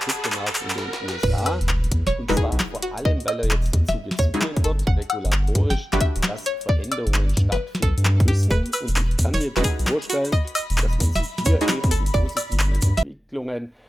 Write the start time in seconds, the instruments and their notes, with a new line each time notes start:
Already playing: string section G3 B4 F#5 A5, synth stab D4, ambient pad B5, riser
0.02 clap, closed hi-hat, shaker
0.09 clap, open hi-hat, shaker
0.25 clap, closed hi-hat, shaker
0.32 clap, shaker
0.47 clap, closed hi-hat, shaker
0.55 clap, open hi-hat, shaker
0.70 clap, closed hi-hat, shaker
0.78 snare
0.93 snare
1.08 snare
1.23 sub bass E1, synth pluck B4, kick, crash, sub drop
1.38 closed hi-hat
1.46 synth pluck B4, open hi-hat, high woodblock
1.61 sub bass E1, closed hi-hat
1.69 clap
1.84 closed hi-hat
1.91 sub bass E2, kick, open hi-hat
2.07 sub bass E1, synth pluck C#5, snare, closed hi-hat
2.29 sub bass E1, synth stab G#3 D#4 E4 F#4 B4, clap, snare, closed hi-hat
2.37 synth pluck G#4, kick, open hi-hat
2.52 sub bass B1, closed hi-hat
2.60 clap, snare
2.75 closed hi-hat
2.82 synth pluck F#4, open hi-hat
2.98 closed hi-hat
3.05 synth pluck D#5, kick
3.20 closed hi-hat
3.28 synth pluck D#5, open hi-hat, high woodblock
3.43 sub bass E1, closed hi-hat
3.51 clap
3.66 closed hi-hat
3.73 sub bass E2, kick, open hi-hat
3.88 sub bass E1, synth pluck E5, snare, closed hi-hat
4.11 snare, closed hi-hat
4.19 sub bass E2, synth pluck C#5, kick, open hi-hat
4.34 synth stab G#3 D#4 E4 F#4 G#4, closed hi-hat
4.42 clap, snare
4.57 kick, closed hi-hat
4.64 sub bass G1, synth pluck A4, open hi-hat
4.79 closed hi-hat
4.87 sub bass G1, synth pluck F#5, kick
5.02 closed hi-hat
5.10 synth pluck F#5, open hi-hat, high woodblock
5.25 sub bass G1, closed hi-hat
5.32 clap
5.47 closed hi-hat
5.55 sub bass G2, kick, open hi-hat
5.70 sub bass G1, synth pluck G5, snare, closed hi-hat
5.93 sub bass G1, synth stab A3 D4 F#4 G4 B4, clap, snare, closed hi-hat
6.01 synth pluck E5, kick, open hi-hat
6.16 sub bass D1, closed hi-hat
6.23 clap, snare
6.38 closed hi-hat
6.46 synth pluck C#5, open hi-hat
6.61 closed hi-hat
6.69 synth pluck D5, kick
6.84 closed hi-hat
6.92 synth pluck D5, open hi-hat, high woodblock
7.07 sub bass G1, closed hi-hat
7.14 clap
7.29 closed hi-hat
7.37 sub bass G2, kick, open hi-hat
7.52 sub bass G1, synth pluck B4, snare, closed hi-hat
7.75 snare, closed hi-hat
7.82 sub bass B1, synth pluck A4, kick, open hi-hat
7.97 sub bass G2, closed hi-hat
8.05 clap, snare
8.20 kick, closed hi-hat
8.28 synth pluck G4, open hi-hat
8.43 closed hi-hat
8.50 sub bass E1, synth pluck B4, ambient pad B5, kick, shaker
8.66 closed hi-hat
8.73 synth pluck B4, open hi-hat, high woodblock, shaker
8.88 sub bass E1, closed hi-hat, shaker
8.96 clap, shaker
9.11 closed hi-hat
9.19 sub bass E2, kick, open hi-hat, shaker
9.33 sub bass E1, synth pluck C#5, snare, closed hi-hat, shaker
9.40 shaker
9.57 sub bass E1, synth stab G#3 D#4 E4 F#4 B4, clap, snare, closed hi-hat, shaker
9.64 synth pluck G#4, kick, open hi-hat, shaker
9.79 sub bass B1, closed hi-hat, shaker
9.87 clap, snare, shaker
10.02 closed hi-hat, shaker
10.10 synth pluck F#4, open hi-hat, shaker
10.25 closed hi-hat, shaker
10.32 synth pluck D#5, kick, shaker
10.47 closed hi-hat
10.55 synth pluck D#5, open hi-hat, high woodblock, shaker
10.70 sub bass E1, closed hi-hat, shaker
10.78 clap, shaker
10.93 closed hi-hat
11.00 sub bass E2, kick, open hi-hat, shaker
11.15 sub bass E1, synth pluck E5, snare, closed hi-hat, shaker
11.23 shaker
11.38 snare, closed hi-hat, shaker
11.45 sub bass E2, synth pluck C#5, kick, open hi-hat, shaker
11.61 synth stab G#3 D#4 E4 F#4 G#4, closed hi-hat, shaker
11.69 clap, snare, shaker
11.84 kick, closed hi-hat, shaker
11.91 sub bass G1, synth pluck A4, open hi-hat, shaker
12.06 closed hi-hat, shaker
12.14 sub bass G1, synth pluck D5, kick, shaker
12.29 closed hi-hat
12.36 synth pluck D5, open hi-hat, high woodblock, shaker
12.52 sub bass G1, closed hi-hat, shaker
12.60 clap, shaker
12.75 closed hi-hat
12.82 sub bass G2, kick, open hi-hat, shaker
12.97 sub bass G1, synth pluck E5, snare, closed hi-hat, shaker